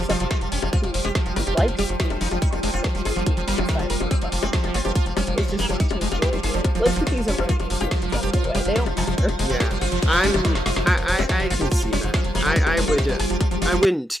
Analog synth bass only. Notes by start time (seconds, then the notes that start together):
0.10 F1
0.20 F1
0.41 F1
0.52 F1
0.62 F1
0.84 F1
0.94 F1
1.05 F1
1.26 F1
1.36 G1
1.47 F1
1.68 F1
1.79 F1
1.89 F1
2.10 F1
2.21 F1
2.31 F1
2.52 F1
2.63 F1
2.74 F1
2.95 F1
3.05 G1
3.16 F1
3.37 F1
3.48 G1
3.58 F1
3.79 F1
3.90 F1
4.00 F1
4.22 F1
4.32 F1
4.43 F1
4.64 F1
4.74 G1
4.85 F1
5.06 F1
5.17 F1
5.27 F1
5.48 F1
5.59 F1
5.69 F1
5.91 F1
6.01 F1
6.12 F1
6.33 F1
6.43 G1
6.54 F1
6.75 F1
6.86 F1
6.96 F1
7.17 F1
7.28 F1
7.38 F1
7.60 F1
7.70 F1
7.81 F1
8.02 F1
8.12 G1
8.23 F1
8.44 F1
8.55 F1
8.65 F1
8.86 F1
8.97 F1
9.07 F1
9.29 F1
9.39 F1
9.50 F1
9.71 F1
9.81 G1
9.92 F1
10.13 F1
10.24 G1
10.34 F1
10.55 F1
10.66 F1
10.76 F1
10.98 F1
11.08 F1
11.19 F1
11.40 F1
11.50 G1
11.61 F1
11.82 F1
11.93 F1
12.03 F1
12.24 F1
12.35 F1
12.45 F1
12.67 F1
12.77 F1
12.88 F1
13.09 F1
13.19 G1
13.30 F1
13.51 F1
13.62 F1
13.72 F1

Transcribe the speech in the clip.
someone who who likes the politics between one side of robots and the other is just going to enjoy the like let's get these erroneous humans out of the way. They don't matter. Yeah. I'm I I, I can see that. I I would uh, I wouldn't